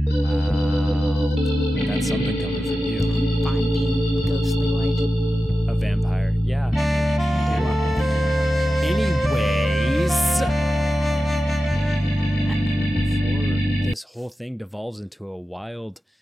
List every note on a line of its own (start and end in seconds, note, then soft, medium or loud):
0.00 0.47 D2 loud
0.07 0.48 D4 loud
0.07 0.11 A#4 medium
0.11 0.50 B4 medium
0.51 1.75 D2 loud
0.51 0.91 D4 medium
0.51 0.93 B4 loud
0.95 1.32 D4 medium
0.95 1.35 B4 medium
1.37 1.74 C4 medium
1.37 1.76 A4 loud
1.75 2.95 A1 loud
1.75 2.30 C#3 medium
1.75 2.31 G3 soft
1.75 2.31 B3 medium
1.75 2.15 C#4 medium
1.79 2.18 A4 medium
2.20 2.57 C#4 medium
2.20 2.59 A4 medium
2.63 5.05 C#4 loud
2.63 5.06 A4 loud
3.00 4.20 A1 medium
4.24 5.44 A1 loud
5.49 6.69 A1 medium
6.72 7.93 D2 loud
6.72 11.68 F#3 medium
6.72 11.68 A3 medium
6.72 11.68 C4 medium
6.72 11.68 E5 medium
6.77 7.15 D4 loud
7.18 7.61 F4 medium
7.59 8.03 A4 medium
7.97 9.18 D2 medium
8.01 9.28 C5 medium
9.23 10.43 D2 medium
9.23 9.68 D5 medium
9.66 10.05 C5 medium
10.09 10.50 F4 medium
10.47 11.73 D2 medium
10.47 12.10 D4 medium
11.71 12.92 G1 loud
11.71 13.94 F3 medium
11.71 13.94 A3 medium
11.71 13.94 B3 medium
11.71 13.94 D4 medium
12.96 13.94 G1 medium